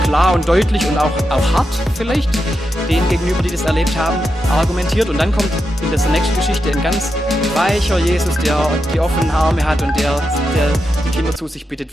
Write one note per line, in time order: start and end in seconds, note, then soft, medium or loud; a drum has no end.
0.00 1.36 B1 medium
0.00 0.11 A5 medium
0.05 0.22 E3 medium
0.05 0.22 B3 medium
0.05 0.22 D4 medium
0.05 0.22 A4 medium
0.05 0.22 C#5 loud
0.05 kick loud
0.05 closed hi-hat medium
0.24 1.27 E3 medium
0.24 1.27 B3 medium
0.24 1.27 D4 medium
0.24 1.27 A4 medium
0.24 1.27 D5 loud
0.24 0.40 F#5 loud
0.24 closed hi-hat medium
0.34 kick loud
0.43 closed hi-hat medium
0.62 kick loud
0.62 closed hi-hat medium
0.72 0.78 F#5 medium
0.81 0.87 F#5 medium
0.81 snare loud
0.81 closed hi-hat medium
1.00 1.42 C#5 medium
1.00 closed hi-hat medium
1.19 kick loud
1.19 closed hi-hat medium
1.29 1.36 E3 medium
1.29 1.36 B3 medium
1.29 1.36 D4 medium
1.29 1.36 A4 medium
1.29 1.36 C#5 loud
1.38 2.89 A1 medium
1.38 1.55 E3 medium
1.38 1.55 A3 medium
1.38 1.55 C#4 medium
1.38 1.55 G#4 medium
1.38 1.55 B4 loud
1.38 kick medium
1.38 open hi-hat medium
1.57 1.74 E3 medium
1.57 1.74 A3 medium
1.57 1.74 C#4 medium
1.57 1.74 G#4 medium
1.57 1.74 B4 medium
1.57 kick loud
1.57 closed hi-hat medium
1.57 crash medium
1.76 2.51 E3 medium
1.76 2.51 A3 medium
1.76 2.51 C#4 medium
1.76 2.51 G#4 medium
1.76 2.51 C#5 loud
1.76 closed hi-hat medium
1.86 kick loud
1.96 closed hi-hat medium
2.15 kick loud
2.15 closed hi-hat medium
2.34 snare loud
2.34 closed hi-hat medium
2.34 crash soft
2.53 3.08 E3 loud
2.53 3.08 A3 loud
2.53 3.08 C#4 medium
2.53 3.08 G#4 medium
2.53 3.08 B4 loud
2.53 kick medium
2.53 closed hi-hat medium
2.72 closed hi-hat medium
2.91 4.42 A1 medium
2.91 2.99 F#5 medium
2.91 open hi-hat medium
3.01 3.17 A5 medium
3.10 3.27 E3 loud
3.10 3.27 A3 medium
3.10 3.27 C#4 medium
3.10 3.27 G#4 medium
3.10 3.27 B4 loud
3.10 kick loud
3.10 closed hi-hat medium
3.10 crash medium
3.29 4.33 E3 medium
3.29 4.33 A3 medium
3.29 4.33 C#4 medium
3.29 4.33 G#4 medium
3.29 4.33 C#5 loud
3.29 closed hi-hat medium
3.39 kick loud
3.49 closed hi-hat medium
3.68 3.84 A5 medium
3.68 kick loud
3.68 closed hi-hat medium
3.87 snare loud
3.87 closed hi-hat medium
3.87 crash soft
4.06 4.42 F#5 loud
4.06 closed hi-hat medium
4.25 kick loud
4.25 closed hi-hat medium
4.35 4.42 E3 medium
4.35 4.42 A3 medium
4.35 4.42 C#4 medium
4.35 4.42 G#4 medium
4.35 4.42 B4 loud
4.44 5.95 A1 medium
4.44 4.61 E3 medium
4.44 4.61 A3 medium
4.44 4.61 C#4 medium
4.44 4.61 G#4 medium
4.44 4.61 B4 loud
4.44 4.50 E5 medium
4.44 open hi-hat medium
4.54 4.60 E5 medium
4.63 4.80 E3 medium
4.63 4.80 A3 medium
4.63 4.80 C#4 medium
4.63 4.80 G#4 medium
4.63 4.80 B4 medium
4.63 kick loud
4.63 closed hi-hat medium
4.63 crash soft
4.82 5.57 E3 medium
4.82 5.57 A3 medium
4.82 5.57 C#4 medium
4.82 5.57 G#4 medium
4.82 5.57 C#5 loud
4.82 closed hi-hat medium
4.92 kick loud
5.01 closed hi-hat medium
5.20 kick loud
5.20 closed hi-hat medium
5.40 snare loud
5.40 closed hi-hat medium
5.40 crash soft
5.59 6.14 E3 loud
5.59 6.14 A3 medium
5.59 6.14 C#4 loud
5.59 6.14 G#4 medium
5.59 6.14 B4 loud
5.59 kick medium
5.59 closed hi-hat medium
5.78 closed hi-hat medium
5.97 7.48 A1 medium
5.97 6.05 F#5 loud
5.97 open hi-hat loud
6.07 6.23 A5 medium
6.16 6.33 E3 medium
6.16 6.33 A3 medium
6.16 6.33 C#4 medium
6.16 6.33 G#4 medium
6.16 6.33 B4 loud
6.16 closed hi-hat medium
6.16 crash soft
6.35 7.38 E3 medium
6.35 7.38 A3 medium
6.35 7.38 C#4 medium
6.35 7.38 G#4 medium
6.35 7.38 C#5 loud
6.35 6.51 F#5 loud
6.35 closed hi-hat medium
6.54 closed hi-hat medium
6.73 closed hi-hat medium
6.73 high woodblock medium
6.83 6.89 F#5 medium
6.92 6.99 F#5 medium
6.92 snare loud
6.92 closed hi-hat medium
6.92 crash soft
7.12 7.65 C#5 loud
7.12 closed hi-hat medium
7.31 snare medium
7.31 closed hi-hat medium
7.41 7.48 E3 medium
7.41 7.48 A3 medium
7.41 7.48 C#4 medium
7.41 7.48 G#4 medium
7.41 7.48 B4 loud
7.41 snare medium
7.50 7.67 E3 loud
7.50 7.67 A3 medium
7.50 7.67 C#4 medium
7.50 7.67 G#4 medium
7.50 7.67 B4 loud
7.50 open hi-hat loud
7.56 snare loud
7.69 9.20 C#2 loud
7.69 7.86 E3 medium
7.69 7.86 B3 medium
7.69 7.86 C#4 medium
7.69 7.86 G#4 medium
7.69 7.86 C#5 medium
7.69 kick loud
7.69 closed hi-hat medium
7.69 crash loud
7.88 8.62 E3 medium
7.88 8.62 B3 medium
7.88 8.62 C#4 medium
7.88 8.62 G#4 medium
7.88 8.62 E5 loud
7.88 closed hi-hat medium
8.07 closed hi-hat medium
8.26 closed hi-hat medium
8.36 high woodblock medium
8.45 snare loud
8.45 closed hi-hat medium
8.45 crash soft
8.64 9.20 E3 loud
8.64 9.20 B3 medium
8.64 9.20 C#4 loud
8.64 9.20 G#4 medium
8.64 9.20 C#5 loud
8.64 closed hi-hat medium
8.84 closed hi-hat medium
8.94 kick loud
9.03 9.11 F#5 medium
9.03 open hi-hat medium
9.13 9.28 G#5 medium
9.22 10.54 C#2 loud
9.22 9.39 E3 loud
9.22 9.39 B3 medium
9.22 9.39 C#4 medium
9.22 9.39 G#4 medium
9.22 9.39 C#5 loud
9.22 kick loud
9.22 closed hi-hat medium
9.22 crash soft
9.41 10.44 E3 medium
9.41 10.44 B3 medium
9.41 10.44 C#4 medium
9.41 10.44 G#4 medium
9.41 10.44 E5 loud
9.41 closed hi-hat medium
9.51 kick loud
9.60 closed hi-hat medium
9.79 9.95 G#5 loud
9.79 kick medium
9.79 closed hi-hat medium
9.89 high woodblock medium
9.98 snare loud
9.98 closed hi-hat medium
9.98 crash soft
10.17 10.54 F#5 medium
10.17 closed hi-hat medium
10.36 closed hi-hat medium
10.46 10.53 E3 medium
10.46 10.53 B3 medium
10.46 10.53 C#4 medium
10.46 10.53 G#4 medium
10.46 10.53 C#5 loud
10.56 11.36 B1 medium
10.56 10.72 E3 medium
10.56 10.72 B3 medium
10.56 10.72 D4 medium
10.56 10.72 A4 medium
10.56 10.72 C#5 loud
10.56 10.62 E5 medium
10.56 open hi-hat medium
10.66 10.71 E5 medium
10.75 10.92 E3 medium
10.75 10.92 B3 medium
10.75 10.92 D4 medium
10.75 10.92 A4 medium
10.75 10.92 C#5 medium
10.75 kick loud
10.75 closed hi-hat medium
10.75 crash soft
10.94 11.36 E3 medium
10.94 11.36 B3 medium
10.94 11.36 D4 medium
10.94 11.36 A4 medium
10.94 11.36 D5 loud
10.94 closed hi-hat medium
11.13 closed hi-hat medium
11.32 closed hi-hat medium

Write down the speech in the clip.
klar und deutlich und auch, auch hart vielleicht denen gegenüber, die das erlebt haben, argumentiert. Und dann kommt in dieser nächsten Geschichte ein ganz weicher Jesus, der die offenen Arme hat und der, der die Kinder zu sich bittet.